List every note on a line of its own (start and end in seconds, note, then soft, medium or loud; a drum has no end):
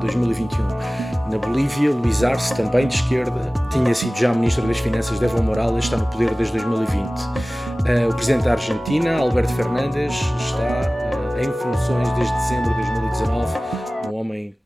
0.00 0.44 B1 medium
0.00 0.69 A3 medium
0.00 0.82 B3 medium
0.00 0.52 D4 medium
0.08 cross-stick medium
0.08 shaker soft
0.23 shaker soft
0.39 high conga medium
0.39 shaker soft
0.52 1.65 B1 medium
0.52 1.43 D4 medium
0.52 kick loud
0.52 shaker medium
0.69 2.20 A3 medium
0.69 muted conga medium
0.69 shaker soft
0.83 1.13 B3 medium
0.83 shaker soft
0.99 high conga medium
0.99 shaker soft
1.13 2.34 B3 medium
1.13 kick medium
1.13 shaker medium
1.30 shaker soft
1.43 2.04 D4 medium
1.43 cross-stick medium
1.43 shaker soft
1.61 shaker soft
1.74 muted conga soft
1.74 shaker medium
1.91 shaker soft
2.04 2.86 B1 medium
2.04 2.94 D4 loud
2.04 kick loud
2.04 shaker soft
2.21 3.72 A3 medium
2.21 high conga medium
2.21 shaker soft
2.34 2.64 B3 medium
2.34 shaker medium
2.51 cross-stick medium
2.51 high conga medium
2.51 shaker soft
2.65 3.85 B3 medium
2.65 shaker soft
2.81 high conga medium
2.81 shaker soft
2.95 3.72 B1 medium
2.95 3.55 D4 medium
2.95 kick loud
2.95 shaker medium
3.11 muted conga medium
3.11 shaker soft
3.25 shaker soft
3.42 shaker soft
3.55 4.52 D4 loud
3.55 kick loud
3.55 shaker medium
3.72 3.80 E2 medium
3.72 5.23 A3 medium
3.72 shaker soft
3.86 4.15 B3 loud
3.86 cross-stick medium
3.86 shaker soft
4.02 low conga medium
4.02 shaker soft
4.16 5.36 B3 medium
4.16 shaker medium
4.33 muted conga medium
4.33 shaker soft
4.46 5.29 B1 medium
4.46 5.06 C#4 medium
4.46 kick loud
4.46 shaker soft
4.63 high conga medium
4.63 shaker soft
4.77 shaker medium
4.93 cross-stick medium
4.93 shaker soft
5.06 5.97 C#4 medium
5.06 shaker soft
5.23 6.75 A3 medium
5.23 high conga medium
5.23 shaker soft
5.37 6.50 B1 medium
5.37 5.66 B3 loud
5.37 kick loud
5.37 shaker medium
5.54 muted conga medium
5.54 shaker soft
5.67 6.88 B3 medium
5.67 shaker soft
5.84 high conga medium
5.84 shaker soft
5.97 6.58 C#4 medium
5.97 kick loud
5.97 shaker medium
6.15 shaker soft
6.28 cross-stick medium
6.28 shaker soft
6.45 shaker soft
6.58 7.49 C#4 medium
6.58 muted conga soft
6.58 shaker medium
6.75 8.26 A3 medium
6.75 shaker soft
6.88 7.71 B1 medium
6.88 7.18 B3 medium
6.88 kick loud
6.88 shaker soft
7.05 high conga medium
7.05 shaker soft
7.19 9.30 B3 medium
7.19 shaker medium
7.36 kick medium
7.36 cross-stick medium
7.36 high conga medium
7.36 low conga medium
7.36 shaker soft
7.49 8.09 C#4 medium
7.49 shaker soft
7.67 high conga medium
7.67 shaker soft
7.79 8.70 B1 medium
7.79 kick loud
7.79 shaker medium
7.96 muted conga medium
7.96 shaker soft
8.10 9.67 C#4 medium
8.10 shaker soft
8.27 10.39 A3 medium
8.27 shaker soft
8.40 9.36 F#3 medium
8.40 kick loud
8.40 shaker medium
8.58 shaker soft
8.70 9.23 F#1 medium
8.70 11.43 B4 medium
8.70 cross-stick medium
8.70 shaker soft
8.87 low conga medium
8.87 shaker soft
9.00 9.17 F#4 loud
9.00 shaker medium
9.17 12.42 F#4 medium
9.17 muted conga medium
9.17 shaker soft
9.31 10.13 B1 medium
9.31 10.52 B3 medium
9.31 kick loud
9.31 shaker soft
9.48 high conga medium
9.48 shaker soft
9.61 10.22 D4 medium
9.61 shaker medium
9.78 cross-stick medium
9.78 shaker soft
9.92 shaker soft
10.08 11.59 F#3 medium
10.08 high conga medium
10.08 shaker soft
10.21 11.34 B1 medium
10.21 11.13 D4 loud
10.21 kick loud
10.21 shaker medium
10.39 11.90 A3 medium
10.39 muted conga medium
10.39 shaker soft
10.53 10.82 B3 medium
10.53 11.15 D5 loud
10.53 shaker soft
10.69 high conga medium
10.69 shaker soft
10.82 12.03 B3 medium
10.82 kick loud
10.82 shaker medium
11.00 shaker soft
11.12 11.73 D4 medium
11.12 11.20 C#5 medium
11.12 cross-stick medium
11.12 shaker soft
11.19 11.75 B4 loud
11.30 shaker soft
11.43 muted conga soft
11.43 shaker medium
11.60 13.10 F#3 medium
11.60 shaker soft
11.73 12.56 B1 medium
11.73 12.64 D4 medium
11.73 12.05 D5 loud
11.73 kick loud
11.73 shaker soft
11.90 13.41 A3 medium
11.90 high conga medium
11.90 shaker soft
12.03 12.34 B3 loud
12.03 13.19 A5 loud
12.03 shaker medium
12.21 cross-stick medium
12.21 high conga medium
12.21 shaker soft
12.34 13.55 B3 medium
12.34 shaker soft
12.51 high conga medium
12.51 shaker soft
12.64 13.42 B1 medium
12.64 13.25 D4 medium
12.64 kick loud
12.64 shaker medium
12.82 muted conga medium
12.82 shaker soft
12.95 shaker soft
13.12 14.12 F#3 medium
13.12 shaker soft
13.19 13.27 A5 medium
13.25 14.12 D4 medium
13.25 13.87 F#5 loud
13.25 kick loud
13.25 shaker medium
13.42 13.50 E2 medium
13.42 14.12 A3 medium
13.42 shaker soft
13.55 13.85 B3 loud
13.55 cross-stick medium
13.55 shaker soft
13.73 low conga medium
13.73 shaker soft
13.85 14.12 B3 medium
13.85 14.09 E5 loud
13.85 shaker medium
14.03 muted conga medium
14.03 shaker soft